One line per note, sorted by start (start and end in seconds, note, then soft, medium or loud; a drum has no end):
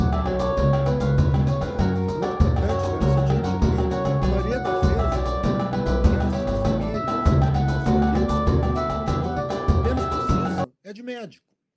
0.00 0.48 B1 medium
0.00 0.54 F#3 medium
0.00 0.21 A3 medium
0.00 0.21 D4 medium
0.00 0.21 F#4 medium
0.00 0.10 A4 medium
0.00 0.13 F#5 loud
0.13 0.25 A4 soft
0.13 0.26 B4 soft
0.13 0.26 D5 soft
0.13 0.20 E5 medium
0.13 pandeiro soft
0.13 tamborim medium
0.13 maracas soft
0.25 0.44 A3 medium
0.25 0.40 D4 soft
0.25 0.44 D4 medium
0.25 0.45 F#4 medium
0.25 0.40 A4 medium
0.25 0.39 B4 medium
0.25 0.89 C#5 loud
0.25 0.38 D5 medium
0.25 pandeiro medium
0.25 tamborim medium
0.39 0.56 A4 medium
0.39 0.55 B4 soft
0.39 0.55 D5 medium
0.39 pandeiro medium
0.39 maracas medium
0.39 surdo soft
0.57 0.96 C#2 medium
0.57 1.15 C#3 medium
0.57 0.83 G#3 medium
0.57 0.83 B3 medium
0.57 0.83 F4 medium
0.57 0.71 B4 medium
0.57 0.72 C#5 medium
0.57 0.72 F5 medium
0.57 pandeiro medium
0.57 maracas medium
0.57 surdo medium
0.73 0.86 C#5 soft
0.73 0.87 F5 soft
0.73 pandeiro soft
0.73 tamborim medium
0.73 maracas soft
0.86 1.15 G#3 medium
0.86 1.16 B3 medium
0.86 1.16 F4 medium
0.86 1.44 B4 medium
0.86 muted cavaquinho stroke soft
0.86 pandeiro medium
0.86 tamborim medium
0.86 maracas medium
1.00 1.20 C#2 medium
1.00 1.17 C#5 medium
1.00 1.16 F5 medium
1.00 pandeiro medium
1.00 maracas medium
1.00 surdo soft
1.18 1.76 G#2 medium
1.18 1.57 C#3 medium
1.18 1.46 B4 medium
1.18 1.47 C#5 medium
1.18 1.48 F5 medium
1.18 pandeiro medium
1.18 maracas medium
1.18 surdo loud
1.34 1.74 G#3 medium
1.34 1.75 B3 medium
1.34 1.75 F4 medium
1.34 pandeiro soft
1.34 tamborim medium
1.34 maracas soft
1.47 1.62 B4 medium
1.47 1.62 C#5 medium
1.47 1.60 F5 medium
1.47 pandeiro medium
1.47 maracas medium
1.61 1.75 F2 medium
1.61 1.78 B4 medium
1.61 1.78 C#5 soft
1.61 1.76 F5 medium
1.61 pandeiro medium
1.61 tamborim medium
1.61 maracas medium
1.61 surdo soft
1.78 2.04 F#2 loud
1.78 2.37 F#3 soft
1.78 2.07 C#4 medium
1.78 1.93 F#4 medium
1.78 2.08 F#4 soft
1.78 2.21 A#4 loud
1.78 1.93 A#4 medium
1.78 2.08 A#4 soft
1.78 1.94 C#5 medium
1.78 1.94 F#5 medium
1.78 pandeiro medium
1.78 tamborim medium
1.78 maracas medium
1.78 surdo medium
1.95 2.08 A#4 soft
1.95 2.08 C#5 soft
1.95 2.09 F#5 soft
1.95 pandeiro soft
1.95 maracas soft
2.08 muted cavaquinho stroke soft
2.08 pandeiro medium
2.08 maracas medium
2.08 surdo soft
2.22 2.64 F#4 medium
2.22 2.64 A#4 medium
2.22 2.53 A#4 medium
2.22 2.53 C#5 medium
2.22 2.65 D5 medium
2.22 2.52 F#5 medium
2.22 pandeiro medium
2.22 tamborim medium
2.22 maracas medium
2.40 2.91 F#2 medium
2.40 2.97 C#3 medium
2.40 pandeiro medium
2.40 maracas medium
2.40 surdo loud
2.56 2.69 A#4 soft
2.56 2.69 C#5 soft
2.56 2.69 F#5 soft
2.56 pandeiro soft
2.56 tamborim medium
2.56 maracas soft
2.68 2.80 C#4 soft
2.68 2.83 F#4 medium
2.68 2.80 F#4 medium
2.68 2.80 A#4 medium
2.68 2.84 A#4 medium
2.68 3.26 C#5 medium
2.68 2.83 C#5 medium
2.68 2.81 F#5 medium
2.68 pandeiro medium
2.68 tamborim medium
2.68 maracas medium
2.83 3.25 C#4 medium
2.83 3.25 F#4 medium
2.83 3.25 A#4 medium
2.83 2.99 A#4 soft
2.83 2.98 C#5 soft
2.83 2.98 F#5 medium
2.83 pandeiro medium
2.83 maracas medium
2.83 surdo soft
3.00 3.43 C#2 medium
3.00 3.58 F#3 medium
3.00 3.14 F#4 medium
3.00 3.15 A#4 medium
3.00 3.15 C#5 medium
3.00 3.16 F#5 medium
3.00 pandeiro medium
3.00 maracas medium
3.00 surdo medium
3.17 3.29 A#4 soft
3.17 3.30 C#5 soft
3.17 3.30 F#5 soft
3.17 pandeiro soft
3.17 tamborim medium
3.17 maracas soft
3.29 3.48 C#4 medium
3.29 3.48 F#4 medium
3.29 3.87 A#4 medium
3.29 3.49 A#4 medium
3.29 muted cavaquinho stroke soft
3.29 pandeiro medium
3.29 tamborim medium
3.43 3.63 F#2 medium
3.43 3.60 A#4 medium
3.43 3.59 C#5 medium
3.43 3.59 F#5 medium
3.43 pandeiro medium
3.43 maracas medium
3.43 surdo soft
3.61 4.19 C#3 medium
3.61 4.00 F#3 medium
3.61 3.72 C#4 medium
3.61 3.89 F#4 medium
3.61 3.72 F#4 medium
3.61 3.90 A#4 medium
3.61 3.72 A#4 medium
3.61 3.90 C#5 soft
3.61 3.91 F#5 medium
3.61 pandeiro medium
3.61 maracas medium
3.61 surdo loud
3.78 4.18 C#4 medium
3.78 4.18 F#4 medium
3.78 4.18 A#4 medium
3.78 pandeiro soft
3.78 tamborim medium
3.78 maracas soft
3.90 4.05 F#4 medium
3.90 4.05 A#4 medium
3.90 4.38 C#5 medium
3.90 4.04 C#5 medium
3.90 4.03 F#5 medium
3.90 pandeiro medium
3.90 maracas medium
4.04 4.18 C#2 medium
4.04 4.20 A#4 soft
4.04 4.20 C#5 soft
4.04 4.19 F#5 soft
4.04 pandeiro medium
4.04 tamborim medium
4.04 maracas medium
4.04 surdo soft
4.21 4.47 B1 medium
4.21 4.80 B3 soft
4.21 4.36 D4 medium
4.21 4.63 D4 medium
4.21 4.63 F#4 medium
4.21 4.36 B4 medium
4.21 4.63 C#5 soft
4.21 4.36 C#5 medium
4.21 4.37 D5 medium
4.21 pandeiro medium
4.21 tamborim medium
4.21 maracas medium
4.21 surdo medium
4.37 4.50 B4 soft
4.37 4.50 C#5 soft
4.37 4.51 D5 medium
4.37 4.51 D5 soft
4.37 pandeiro soft
4.37 maracas soft
4.51 4.98 F#5 loud
4.51 muted cavaquinho stroke soft
4.51 pandeiro medium
4.51 surdo soft
4.64 5.07 D4 medium
4.64 5.07 F#4 medium
4.64 4.96 B4 medium
4.64 4.96 C#5 medium
4.64 5.07 C#5 medium
4.64 4.95 D5 medium
4.64 pandeiro medium
4.64 tamborim medium
4.64 maracas medium
4.82 5.34 B1 medium
4.82 5.40 F#3 medium
4.82 pandeiro medium
4.82 maracas medium
4.82 surdo loud
4.98 5.11 B4 soft
4.98 5.12 C#5 soft
4.98 5.12 D5 medium
4.98 5.13 E5 medium
4.98 pandeiro soft
4.98 tamborim medium
4.98 maracas soft
5.11 5.26 D4 medium
5.11 5.40 D4 medium
5.11 5.40 F#4 medium
5.11 5.26 B4 medium
5.11 5.40 C#5 medium
5.11 5.25 C#5 medium
5.11 5.69 D5 loud
5.11 5.24 D5 medium
5.11 pandeiro medium
5.11 tamborim medium
5.11 maracas medium
5.11 surdo soft
5.25 5.41 B4 soft
5.25 5.41 C#5 medium
5.25 5.40 D5 medium
5.25 pandeiro medium
5.25 maracas medium
5.25 surdo soft
5.42 5.82 B1 medium
5.42 6.01 B2 medium
5.42 5.61 G3 soft
5.42 5.61 B3 soft
5.42 5.57 E4 medium
5.42 5.61 E4 medium
5.42 5.57 G4 medium
5.42 5.58 B4 medium
5.42 5.57 E5 medium
5.42 pandeiro medium
5.42 maracas medium
5.42 surdo medium
5.59 5.72 G4 soft
5.59 5.72 B4 soft
5.59 5.72 E5 soft
5.59 pandeiro soft
5.59 tamborim medium
5.59 maracas soft
5.71 5.98 G3 medium
5.71 5.98 B3 medium
5.71 5.98 E4 medium
5.71 6.30 B4 medium
5.71 muted cavaquinho stroke soft
5.71 pandeiro medium
5.71 tamborim medium
5.86 6.06 B1 medium
5.86 6.02 G4 medium
5.86 6.02 B4 medium
5.86 6.01 E5 medium
5.86 pandeiro medium
5.86 maracas medium
5.86 surdo soft
6.04 6.61 B2 medium
6.04 6.43 B2 medium
6.04 6.14 G3 medium
6.04 6.14 B3 medium
6.04 6.31 E4 medium
6.04 6.15 E4 medium
6.04 6.32 G4 medium
6.04 6.32 B4 medium
6.04 6.33 E5 medium
6.04 pandeiro medium
6.04 maracas medium
6.04 surdo loud
6.20 6.60 G3 medium
6.20 6.60 B3 medium
6.20 6.60 E4 medium
6.20 pandeiro soft
6.20 tamborim medium
6.20 maracas soft
6.32 6.47 E4 medium
6.32 6.47 G4 medium
6.32 6.46 B4 medium
6.32 6.76 C#5 loud
6.32 6.45 E5 medium
6.32 pandeiro medium
6.46 6.61 G#1 medium
6.46 6.63 G4 soft
6.46 6.62 B4 soft
6.46 6.62 E5 soft
6.46 pandeiro medium
6.46 tamborim medium
6.46 maracas medium
6.46 surdo soft
6.64 6.90 A1 medium
6.64 7.22 A2 soft
6.64 7.05 A3 soft
6.64 7.05 B3 soft
6.64 6.78 E4 medium
6.64 7.05 E4 medium
6.64 6.79 A4 medium
6.64 6.79 B4 medium
6.64 6.79 E5 medium
6.64 pandeiro medium
6.64 tamborim medium
6.64 maracas medium
6.64 surdo medium
6.80 6.92 A4 soft
6.80 6.93 B4 soft
6.80 6.96 D5 loud
6.80 6.93 E5 soft
6.80 pandeiro soft
6.80 maracas soft
6.93 7.41 E5 loud
6.93 muted cavaquinho stroke soft
6.93 pandeiro medium
6.93 surdo soft
7.07 7.50 A3 medium
7.07 7.50 B3 medium
7.07 7.50 E4 medium
7.07 7.39 A4 medium
7.07 7.38 B4 medium
7.07 7.38 E5 medium
7.07 pandeiro medium
7.07 tamborim medium
7.07 maracas medium
7.25 7.77 C#2 medium
7.25 7.83 E3 medium
7.25 pandeiro loud
7.25 maracas medium
7.25 surdo loud
7.41 7.53 A4 soft
7.41 7.54 B4 soft
7.41 7.54 E5 medium
7.41 7.48 G5 medium
7.41 pandeiro soft
7.41 tamborim medium
7.41 maracas soft
7.54 7.83 A3 medium
7.54 7.83 B3 medium
7.54 7.68 E4 medium
7.54 7.83 E4 medium
7.54 7.69 A4 medium
7.54 7.68 B4 medium
7.54 7.67 E5 medium
7.54 8.12 F#5 loud
7.54 pandeiro medium
7.54 tamborim medium
7.54 maracas medium
7.54 surdo soft
7.68 7.84 A4 soft
7.68 7.84 B4 medium
7.68 7.83 E5 medium
7.68 pandeiro medium
7.68 maracas medium
7.68 surdo soft
7.86 8.25 D2 loud
7.86 8.44 D3 medium
7.86 8.12 A3 medium
7.86 8.12 B3 medium
7.86 8.00 F#4 medium
7.86 8.12 F#4 medium
7.86 8.00 A4 medium
7.86 8.01 B4 medium
7.86 8.01 D5 medium
7.86 pandeiro medium
7.86 maracas medium
7.86 surdo medium
8.02 8.14 A4 soft
8.02 8.15 B4 soft
8.02 8.15 D5 soft
8.02 pandeiro soft
8.02 tamborim medium
8.02 maracas soft
8.15 8.41 A3 medium
8.15 8.41 B3 medium
8.15 8.42 F#4 medium
8.15 8.78 D5 loud
8.15 muted cavaquinho stroke soft
8.15 pandeiro medium
8.15 tamborim medium
8.15 maracas medium
8.28 8.49 D2 medium
8.28 8.45 A4 medium
8.28 8.44 B4 medium
8.28 8.44 D5 medium
8.28 pandeiro medium
8.28 maracas medium
8.28 surdo soft
8.45 9.04 A2 medium
8.45 8.85 D3 medium
8.45 8.57 A3 medium
8.45 8.57 B3 medium
8.45 8.74 F#4 medium
8.45 8.57 F#4 medium
8.45 8.74 A4 medium
8.45 8.75 B4 medium
8.45 8.76 D5 medium
8.45 pandeiro medium
8.45 maracas medium
8.45 surdo loud
8.62 9.03 A3 medium
8.62 9.03 B3 medium
8.62 9.03 F#4 medium
8.62 pandeiro soft
8.62 tamborim medium
8.62 maracas soft
8.75 8.90 F#4 medium
8.75 8.89 A4 medium
8.75 8.89 B4 medium
8.75 8.87 D5 medium
8.75 9.19 E5 loud
8.75 pandeiro medium
8.75 maracas medium
8.89 9.03 D2 medium
8.89 9.05 A4 soft
8.89 9.05 B4 soft
8.89 9.04 D5 soft
8.89 pandeiro medium
8.89 tamborim medium
8.89 maracas medium
8.89 surdo soft
9.06 9.33 E2 medium
9.06 9.65 E3 soft
9.06 9.17 B3 medium
9.06 9.21 D4 medium
9.06 9.18 D4 soft
9.06 9.21 G4 medium
9.06 9.18 G4 medium
9.06 9.21 B4 medium
9.06 9.21 E5 medium
9.06 pandeiro medium
9.06 tamborim medium
9.06 maracas medium
9.06 surdo medium
9.23 9.48 B3 medium
9.23 9.48 D4 medium
9.23 9.48 G4 medium
9.23 9.35 G4 soft
9.23 9.35 B4 medium
9.23 9.36 E5 medium
9.23 9.39 F#5 medium
9.23 pandeiro soft
9.23 maracas soft
9.36 9.94 D5 loud
9.36 muted cavaquinho stroke soft
9.36 pandeiro medium
9.36 surdo soft
9.49 9.92 B3 medium
9.49 9.92 D4 medium
9.49 9.92 G4 medium
9.49 9.81 G4 medium
9.49 9.80 B4 medium
9.49 9.80 E5 medium
9.49 pandeiro medium
9.49 tamborim medium
9.49 maracas medium
9.68 10.20 F2 medium
9.68 10.26 B2 medium
9.68 pandeiro medium
9.68 maracas medium
9.68 surdo loud
9.83 9.96 G4 soft
9.83 9.96 B4 soft
9.83 9.97 E5 soft
9.83 pandeiro soft
9.83 tamborim medium
9.83 maracas soft
9.96 10.17 B3 medium
9.96 10.11 D4 medium
9.96 10.17 D4 medium
9.96 10.11 G4 medium
9.96 10.18 G4 medium
9.96 10.10 B4 medium
9.96 10.45 E5 loud
9.96 10.09 E5 medium
9.96 pandeiro medium
9.96 tamborim medium
10.10 10.27 G4 medium
10.10 10.26 B4 medium
10.10 10.25 E5 medium
10.10 pandeiro medium
10.10 maracas medium
10.10 surdo soft
10.27 10.64 F#2 loud
10.27 10.64 F#2 medium
10.27 10.38 E3 medium
10.27 10.38 A#3 medium
10.27 10.38 C#4 medium
10.27 10.42 E4 medium
10.27 10.42 A#4 medium
10.27 10.43 C#5 medium
10.27 10.42 F#5 medium
10.27 pandeiro medium
10.27 maracas medium
10.27 surdo medium
10.43 10.64 E3 medium
10.43 10.64 A#3 medium
10.43 10.64 C#4 medium
10.43 10.56 A#4 soft
10.43 10.57 C#5 soft
10.43 10.57 F#5 medium
10.43 10.60 F#5 medium
10.43 pandeiro soft
10.43 tamborim medium
10.43 maracas soft
10.57 10.64 C#5 loud
10.57 muted cavaquinho stroke soft
10.57 pandeiro medium
10.57 tamborim medium
10.57 maracas medium